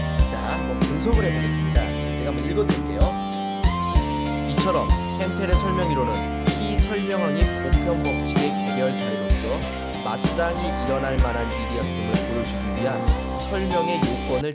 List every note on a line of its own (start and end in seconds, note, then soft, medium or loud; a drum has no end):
0.00 0.17 D#2 medium
0.00 0.18 D#3 medium
0.00 1.72 G3 medium
0.00 9.26 C4 medium
0.00 0.19 D#4 medium
0.00 1.73 C5 medium
0.00 0.18 D5 loud
0.18 1.09 C2 medium
0.18 1.12 C3 medium
0.18 1.13 C4 medium
0.18 0.47 C5 medium
0.18 kick loud
0.18 closed hi-hat medium
0.49 1.71 C5 medium
0.49 closed hi-hat medium
0.81 snare loud
0.81 closed hi-hat medium
1.13 1.72 D#2 medium
1.13 1.75 D#3 medium
1.13 1.75 D#4 loud
1.13 kick loud
1.13 closed hi-hat medium
1.44 closed hi-hat medium
1.75 2.97 D2 medium
1.75 3.00 D3 medium
1.75 9.26 F3 medium
1.75 9.26 A3 medium
1.75 3.01 D4 medium
1.75 kick loud
1.75 closed hi-hat medium
1.75 tambourine medium
2.07 closed hi-hat medium
2.38 closed hi-hat medium
2.38 tambourine medium
2.69 snare loud
2.69 closed hi-hat loud
2.69 tambourine soft
2.85 tambourine soft
3.00 3.60 G2 medium
3.00 3.63 G3 medium
3.00 3.63 G4 loud
3.00 kick loud
3.00 closed hi-hat medium
3.00 tambourine medium
3.32 closed hi-hat medium
3.32 tambourine soft
3.48 tambourine soft
3.63 3.93 F2 medium
3.63 3.94 F3 medium
3.63 3.95 F4 loud
3.63 3.94 C6 loud
3.63 kick medium
3.63 closed hi-hat medium
3.63 tambourine loud
3.95 4.86 D2 medium
3.95 4.88 D3 medium
3.95 4.89 D4 loud
3.95 4.26 A#5 medium
3.95 kick loud
3.95 closed hi-hat medium
4.26 4.57 F5 medium
4.26 closed hi-hat medium
4.26 tambourine medium
4.57 4.88 C6 medium
4.57 snare loud
4.57 closed hi-hat loud
4.57 tambourine soft
4.73 tambourine soft
4.89 5.49 F2 medium
4.89 5.51 F3 medium
4.89 5.52 F4 medium
4.89 5.20 A#5 medium
4.89 kick loud
4.89 closed hi-hat medium
4.89 tambourine medium
5.20 5.51 F5 medium
5.20 closed hi-hat medium
5.20 tambourine soft
5.37 tambourine soft
5.52 6.74 D2 medium
5.52 6.77 D3 medium
5.52 6.77 D4 loud
5.52 5.81 C6 loud
5.52 kick loud
5.52 closed hi-hat medium
5.52 tambourine loud
5.82 6.13 A#5 medium
5.82 closed hi-hat medium
6.14 6.44 F5 loud
6.14 closed hi-hat medium
6.14 tambourine medium
6.45 6.77 F5 loud
6.45 snare loud
6.45 closed hi-hat loud
6.45 tambourine soft
6.63 tambourine soft
6.78 7.37 G2 loud
6.78 7.40 G3 medium
6.78 7.41 G4 medium
6.78 kick loud
6.78 closed hi-hat medium
6.78 tambourine medium
7.09 7.40 D5 medium
7.09 closed hi-hat medium
7.09 tambourine soft
7.26 tambourine soft
7.40 7.70 F2 medium
7.40 7.72 F3 medium
7.40 7.72 F4 medium
7.40 7.71 D#5 loud
7.40 kick loud
7.40 closed hi-hat medium
7.40 tambourine loud
7.73 8.31 D2 medium
7.73 8.35 D3 medium
7.73 8.35 D4 loud
7.73 8.04 F5 medium
7.73 kick loud
7.73 closed hi-hat medium
7.89 tambourine soft
8.04 8.66 G5 loud
8.04 closed hi-hat medium
8.04 tambourine loud
8.36 9.26 G2 loud
8.36 9.29 G3 medium
8.36 9.29 G4 loud
8.36 snare loud
8.36 closed hi-hat loud
8.67 9.28 F5 loud
8.67 closed hi-hat medium
8.67 tambourine loud
8.99 9.64 D5 medium
8.99 closed hi-hat medium
9.30 9.59 C2 medium
9.30 11.18 C3 medium
9.30 14.41 G3 medium
9.30 14.41 C4 medium
9.30 14.41 D4 medium
9.30 14.41 C5 medium
9.30 kick loud
9.30 crash loud
9.30 tambourine medium
9.61 9.90 C2 medium
9.61 10.86 C4 medium
9.61 10.09 F5 medium
9.61 closed hi-hat medium
9.93 10.22 G2 medium
9.93 10.55 G4 medium
9.93 closed hi-hat medium
10.09 10.26 E5 medium
10.09 tambourine soft
10.24 10.53 C2 medium
10.24 12.13 D4 medium
10.24 10.34 E5 medium
10.24 snare loud
10.24 closed hi-hat medium
10.40 tambourine soft
10.55 10.85 C2 medium
10.55 11.81 G4 medium
10.55 11.22 D5 medium
10.55 closed hi-hat medium
10.55 tambourine medium
10.87 11.16 C2 medium
10.87 11.49 C4 medium
10.87 closed hi-hat medium
10.87 tambourine soft
11.18 11.78 C2 medium
11.18 13.06 C3 medium
11.18 11.49 A#4 medium
11.18 kick loud
11.18 closed hi-hat medium
11.18 tambourine medium
11.49 12.75 C4 medium
11.49 12.15 C5 medium
11.49 closed hi-hat medium
11.81 12.10 F2 medium
11.81 12.44 G4 medium
11.81 closed hi-hat medium
11.81 tambourine medium
11.96 tambourine soft
12.12 12.41 C2 medium
12.12 14.01 D4 medium
12.12 12.78 D5 medium
12.12 snare loud
12.12 closed hi-hat medium
12.28 tambourine soft
12.44 12.74 C2 medium
12.44 13.70 G4 medium
12.44 closed hi-hat medium
12.44 tambourine medium
12.75 13.05 A#2 medium
12.75 13.38 C4 medium
12.75 13.06 C5 medium
12.75 closed hi-hat medium
12.75 tambourine soft
13.07 13.37 C2 medium
13.07 14.41 C3 medium
13.07 13.72 C5 loud
13.07 kick loud
13.07 closed hi-hat medium
13.07 tambourine medium
13.38 13.68 C2 medium
13.38 14.41 C4 medium
13.38 closed hi-hat medium
13.70 13.99 G2 medium
13.70 14.32 G4 medium
13.70 14.03 A5 medium
13.70 closed hi-hat medium
13.70 tambourine medium
13.86 tambourine soft
14.01 14.31 C2 medium
14.01 14.41 D4 medium
14.01 14.41 G5 loud
14.01 snare loud
14.01 closed hi-hat loud
14.18 tambourine soft
14.33 14.41 C2 medium
14.33 14.41 G4 medium
14.33 closed hi-hat medium
14.33 tambourine medium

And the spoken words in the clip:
자 한번 분석을 해보겠습니다. 제가 한번 읽어드릴게요. 이처럼 햄펠의 설명이로는 피설명항이 보편 법칙의 개별 사례로서 마땅히 일어날 만한 일이었음을 보여주기 위한 설명의 요건을